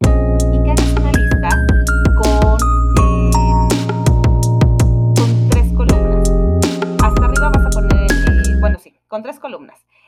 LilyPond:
<<
  \new Staff \with { instrumentName = "Synth bell" } { \time 4/4 \key bes \dorian \tempo 4 = 82 r4. aes'''8 g'''8 f'''4 ees'''8 | des'''8 bes''2. r8 | r4. ees'''8 f'''4 aes'''4 | }
  \new Staff \with { instrumentName = "Tine electric piano" } { \time 4/4 \key bes \dorian <bes, f c' des' aes' ees''>1 | <bes, f c' des' aes' ees''>1 | <f c' g' aes' ees''>1 | }
  \new Staff \with { instrumentName = "808-style bass" } { \clef bass \time 4/4 \key bes \dorian bes,,4. bes,,8 des,16 bes,,8 bes,,8 bes,,8. | bes,,4 r8 bes,8. bes,4~ bes,16 bes,,8 | f,,8. f,16 r8 f,,8. f,,8 f,,8 c,8. | }
  \new DrumStaff \with { instrumentName = "Drums" } \drummode { \time 4/4 <hh bd>8 hh8 <hh ss sn>16 ss16 <hh bd>16 bd16 hh16 bd16 hh16 bd16 <hh sn>16 bd16 hh8 | <hh bd>8 hh8 <hh ss sn>16 ss16 <hh bd>16 bd16 hh16 bd16 <hh bd>8 <hh sn>8 <hh bd>8 | <hh bd>8 hh8 <hh ss sn>16 ss16 <hh bd>16 bd16 hh16 bd16 hh16 bd16 <hh sn>16 bd16 hh8 | }
>>